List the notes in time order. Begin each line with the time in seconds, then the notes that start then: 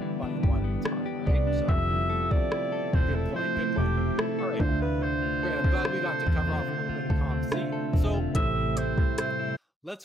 Already playing: D3 G3 B3 D4 G4 B4 E5
0.02 E3
0.22 D4, muted fingered electric bass stroke
0.43 G1 G4, kick
0.64 B3
0.85 D4, cross-stick
1.06 G4
1.26 C2 B3 D5, kick
1.47 D4
1.68 F1 C3 F3 A3 C4 E4 G4 A4 E5, kick
1.89 E4
2.10 A4
2.31 C4 D5, kick
2.51 E4, cross-stick
2.72 A4
2.93 E1 C4 C5, kick
3.14 E4 A4
3.35 F3 C5
3.55 E4, muted fingered electric bass stroke
3.76 E1 G4 A4
3.97 C4
4.18 E4 A4, cross-stick
4.39 A4
4.59 D2 D3 A3 D4 F4 C5 D5, kick
4.69 E5
4.80 F4 B4
5.01 D3 C5
5.22 F4
5.43 A4
5.64 C4, kick
5.85 F4, cross-stick
6.06 A4
6.26 E2 C4 E5, kick
6.47 F4
6.68 D3
6.89 F4, muted fingered electric bass stroke
7.10 D2 A4, kick
7.31 C4
7.51 D3 D4 F4 C5 E5, cross-stick
7.72 A4
7.93 E1 C4, kick
8.14 F4
8.34 A1 A2 G3 A3 E4 G4 A4 C5 E5, kick, closed hi-hat
8.56 C4
8.77 E4 C5, closed hi-hat
8.98 G3, kick
9.18 C4 C5, cross-stick, closed hi-hat
9.39 E4